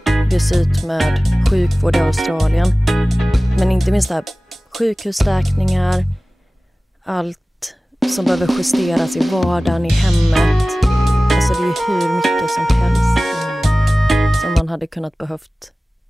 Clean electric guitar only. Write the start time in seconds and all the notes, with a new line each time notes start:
0.06 D#4 G#4 B4
1.00 C#4 F#4 A#4
1.94 C#4 F#4 A#4
2.17 C#4 F#4 A#4
2.88 D#4 G#4 B4
10.36 D#4 G#4 B4
11.30 D#4 G#4 B4
12.24 C#4 F#4 A#4
13.16 C#4 F#4 A#4
14.10 D#4 G#4 B4